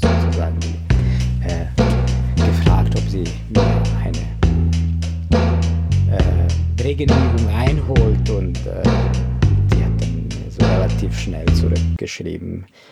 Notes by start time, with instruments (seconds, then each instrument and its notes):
0.02 fingered electric bass E2, snare, closed hi-hat
0.32 closed hi-hat
0.61 closed hi-hat
0.90 fingered electric bass B1, kick, closed hi-hat
1.20 closed hi-hat
1.49 closed hi-hat
1.77 fingered electric bass B1, snare, closed hi-hat
2.07 closed hi-hat
2.37 fingered electric bass E2, snare, closed hi-hat
2.66 fingered electric bass A1, kick, closed hi-hat
2.96 closed hi-hat
3.25 closed hi-hat
3.55 fingered electric bass A1, snare, closed hi-hat
3.84 closed hi-hat
4.14 closed hi-hat
4.43 fingered electric bass E2, kick, closed hi-hat
4.73 closed hi-hat
5.02 closed hi-hat
5.31 fingered electric bass E2, snare, closed hi-hat
5.62 closed hi-hat
5.90 fingered electric bass F#1, closed hi-hat
6.20 fingered electric bass E1, kick, closed hi-hat
6.49 closed hi-hat
6.78 closed hi-hat
7.06 fingered electric bass E1, snare, closed hi-hat
7.38 closed hi-hat
7.67 kick, closed hi-hat
7.96 fingered electric bass B1, kick, closed hi-hat
8.25 closed hi-hat
8.54 closed hi-hat
8.84 fingered electric bass B1, snare, closed hi-hat
9.13 closed hi-hat
9.42 fingered electric bass G1, kick, closed hi-hat
9.71 fingered electric bass A1, kick, closed hi-hat
10.02 closed hi-hat
10.30 closed hi-hat
10.60 fingered electric bass A1, snare, closed hi-hat
10.89 closed hi-hat
11.18 closed hi-hat
11.47 fingered electric bass E2, kick, closed hi-hat
11.76 closed hi-hat